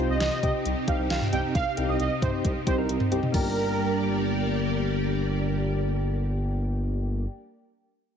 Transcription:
0.00 3.30 C3 medium
0.00 0.18 C4 medium
0.00 3.30 C4 medium
0.00 0.18 D#4 medium
0.00 3.30 D#4 medium
0.00 0.18 F4 medium
0.00 3.30 G4 medium
0.09 0.18 C2 loud
0.09 0.18 D#5 medium
0.20 0.29 C2 loud
0.20 0.38 D#5 medium
0.20 snare loud
0.20 closed hi-hat medium
0.43 0.52 C3 loud
0.43 0.63 C4 medium
0.43 0.63 D#4 medium
0.43 0.63 G4 medium
0.43 0.52 D#5 medium
0.43 kick medium
0.43 closed hi-hat medium
0.65 0.74 C2 loud
0.65 closed hi-hat medium
0.88 0.96 C2 loud
0.88 0.98 C4 medium
0.88 0.98 D#4 medium
0.88 0.98 G4 medium
0.88 0.97 F5 medium
0.88 kick medium
0.88 closed hi-hat medium
0.99 1.08 C2 loud
0.99 1.19 C4 medium
0.99 1.19 D#4 medium
0.99 1.19 G4 medium
1.10 1.19 C2 medium
1.10 1.19 F5 medium
1.10 snare loud
1.10 closed hi-hat medium
1.21 mid tom medium
1.33 1.41 C2 loud
1.33 1.53 C4 medium
1.33 1.53 D#4 medium
1.33 1.53 G4 medium
1.33 1.42 G5 medium
1.33 closed hi-hat medium
1.55 1.64 C2 loud
1.55 1.73 F5 loud
1.55 kick loud
1.55 closed hi-hat medium
1.77 1.86 C2 medium
1.77 1.97 C4 medium
1.77 1.97 D#4 medium
1.77 1.97 G4 medium
1.77 closed hi-hat medium
1.88 1.97 C2 medium
1.88 1.97 D#5 medium
2.00 2.09 C2 loud
2.00 2.17 D#5 medium
2.00 closed hi-hat medium
2.22 2.31 C3 loud
2.22 2.42 C4 medium
2.22 2.42 D#4 medium
2.22 2.42 G4 medium
2.22 2.31 C5 medium
2.22 kick medium
2.22 closed hi-hat medium
2.22 mid tom medium
2.45 2.53 C2 loud
2.45 kick medium
2.45 closed hi-hat medium
2.67 2.75 C2 medium
2.67 2.77 C4 medium
2.67 2.77 D#4 medium
2.67 2.77 G4 medium
2.67 2.76 C5 medium
2.67 kick medium
2.67 closed hi-hat medium
2.78 2.87 C2 loud
2.78 2.98 C4 medium
2.78 2.98 D#4 medium
2.78 2.98 A#4 medium
2.89 2.98 C2 loud
2.89 closed hi-hat medium
3.00 mid tom medium
3.12 3.20 C2 loud
3.12 3.32 C4 medium
3.12 3.32 D#4 medium
3.12 3.32 G4 medium
3.12 closed hi-hat medium
3.23 mid tom medium
3.32 7.26 G1 medium
3.32 7.26 G3 medium
3.32 7.24 A#3 medium
3.32 7.26 D4 medium
3.32 7.26 G4 medium
3.32 4.64 A#4 medium
3.32 7.26 A#4 medium
3.32 7.26 D5 medium
3.32 kick loud
3.32 crash medium
3.36 7.28 G4 medium

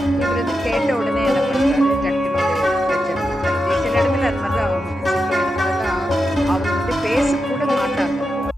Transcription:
0.00 0.13 C#2 medium
0.00 0.74 G#2 medium
0.00 1.34 C#3 medium
0.00 0.20 C#4 medium
0.06 tabla ge medium
0.14 2.57 C#2 medium
0.19 0.48 F4 medium
0.19 tabla tin medium
0.19 tabla ge medium
0.47 0.72 D#4 medium
0.72 3.15 G#2 medium
0.72 1.27 C#4 medium
0.72 tabla na medium
1.01 1.25 C#5 soft
1.26 1.53 B3 medium
1.26 tabla na medium
1.34 1.95 C#3 medium
1.53 2.04 C#4 medium
1.53 tabla ke medium
1.80 2.07 C#5 soft
1.80 tabla tin medium
1.95 3.76 C#3 medium
2.09 2.33 C#5 soft
2.34 2.54 G#4 medium
2.34 2.60 C#5 soft
2.34 tabla na medium
2.34 tabla ge medium
2.55 5.74 C#2 medium
2.55 2.62 G#4 medium
2.62 2.88 F#4 medium
2.62 2.87 C#5 soft
2.88 3.16 F4 medium
2.88 tabla te medium
3.02 tabla te medium
3.15 3.94 G#2 medium
3.15 3.43 G#4 medium
3.15 tabla ke medium
3.29 tabla te medium
3.42 3.70 F4 medium
3.42 3.67 C#5 soft
3.42 tabla tin medium
3.42 tabla ge medium
3.70 3.96 D#4 medium
3.70 3.94 C#5 soft
3.76 4.55 C#3 medium
3.94 6.33 G#2 medium
3.94 4.72 B3 medium
3.94 tabla na medium
3.94 tabla ge medium
4.23 4.47 C#5 soft
4.49 4.75 C#5 soft
4.49 tabla na medium
4.49 tabla ge medium
4.55 5.14 C#3 medium
4.76 tabla te medium
4.90 tabla ge soft
5.03 5.31 F#4 medium
5.03 tabla tin medium
5.03 tabla ge medium
5.14 6.94 C#3 medium
5.30 5.57 F4 medium
5.30 tabla na medium
5.43 tabla ke medium
5.56 5.83 F#4 medium
5.56 tabla na medium
5.56 tabla ge medium
5.74 8.14 C#2 medium
5.82 6.10 F4 medium
5.82 tabla ge medium
6.09 6.36 D#4 medium
6.09 tabla na medium
6.09 tabla ge medium
6.33 8.51 G#2 medium
6.33 6.63 C#4 medium
6.33 tabla te medium
6.49 tabla ge medium
6.62 6.90 F4 medium
6.62 tabla tin medium
6.62 tabla ge medium
6.91 7.55 C#3 medium
6.91 7.16 D#4 medium
7.15 7.69 C#4 medium
7.15 tabla na medium
7.43 7.67 C#5 soft
7.55 8.51 C#3 medium
7.68 7.96 B3 medium
7.68 tabla na medium
7.95 8.28 C#4 medium
7.95 tabla ke medium
8.14 8.51 C#2 medium
8.21 8.46 C#5 soft
8.21 tabla tin medium
8.28 8.45 B3 medium
8.48 tabla na medium

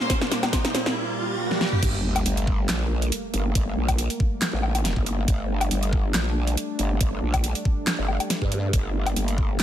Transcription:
0.00 1.79 A#2 medium
0.00 1.79 G3 medium
0.00 1.79 A#3 medium
0.00 riser medium
0.10 0.28 C5 loud
0.10 kick loud
0.10 snare loud
0.10 closed hi-hat medium
0.21 snare loud
0.31 0.50 C5 loud
0.31 snare loud
0.31 closed hi-hat medium
0.43 snare medium
0.43 closed hi-hat soft
0.43 low woodblock medium
0.53 0.71 C5 loud
0.53 kick loud
0.53 snare loud
0.53 closed hi-hat medium
0.65 snare medium
0.65 closed hi-hat soft
0.75 0.93 C5 loud
0.75 snare loud
0.75 closed hi-hat medium
0.86 snare loud
0.96 swell medium
1.51 snare soft
1.61 snare medium
1.73 mid tom medium
1.83 2.24 G1 medium
1.83 9.62 G3 medium
1.83 9.62 A3 medium
1.83 5.27 A#3 medium
1.83 kick loud
1.83 closed hi-hat medium
1.83 crash loud
1.83 sub drop medium
2.16 closed hi-hat medium
2.16 low woodblock medium
2.26 2.67 G1 medium
2.26 closed hi-hat medium
2.37 closed hi-hat medium
2.47 kick loud
2.69 3.10 A#1 loud
2.69 snare loud
2.69 clap medium
2.69 closed hi-hat medium
3.02 closed hi-hat medium
3.12 closed hi-hat medium
3.34 3.54 G1 loud
3.34 closed hi-hat medium
3.55 3.75 G1 loud
3.55 kick loud
3.55 closed hi-hat medium
3.77 4.08 A#1 loud
3.88 kick medium
3.88 closed hi-hat medium
3.88 low woodblock medium
3.98 closed hi-hat medium
4.10 closed hi-hat medium
4.20 kick loud
4.42 snare loud
4.42 clap medium
4.42 closed hi-hat medium
4.53 4.95 A1 loud
4.63 low woodblock medium
4.75 closed hi-hat medium
4.75 low woodblock medium
4.85 snare medium
4.85 closed hi-hat medium
4.96 5.26 G1 loud
4.96 kick medium
5.06 closed hi-hat medium
5.28 5.70 G1 medium
5.28 8.72 D4 medium
5.28 kick loud
5.28 closed hi-hat medium
5.61 closed hi-hat soft
5.61 low woodblock medium
5.71 6.13 G1 medium
5.71 closed hi-hat medium
5.83 closed hi-hat soft
5.93 kick loud
6.14 6.56 A#1 loud
6.14 snare loud
6.14 clap medium
6.14 closed hi-hat medium
6.47 closed hi-hat soft
6.57 closed hi-hat medium
6.79 6.99 G1 medium
6.79 closed hi-hat medium
7.01 7.21 G1 medium
7.01 kick loud
7.01 closed hi-hat medium
7.22 7.54 A#1 loud
7.34 kick medium
7.34 closed hi-hat medium
7.34 low woodblock medium
7.44 closed hi-hat medium
7.55 closed hi-hat medium
7.65 kick loud
7.87 snare loud
7.87 clap medium
7.87 closed hi-hat medium
7.99 8.18 G1 loud
8.08 low woodblock medium
8.20 closed hi-hat medium
8.20 low woodblock medium
8.30 snare medium
8.30 closed hi-hat medium
8.42 8.72 G2 medium
8.42 kick medium
8.52 closed hi-hat medium
8.73 9.15 G1 loud
8.73 9.62 A#3 medium
8.73 kick loud
8.73 closed hi-hat medium
9.06 closed hi-hat soft
9.06 low woodblock medium
9.16 9.58 G1 medium
9.16 closed hi-hat medium
9.28 closed hi-hat soft
9.38 kick loud

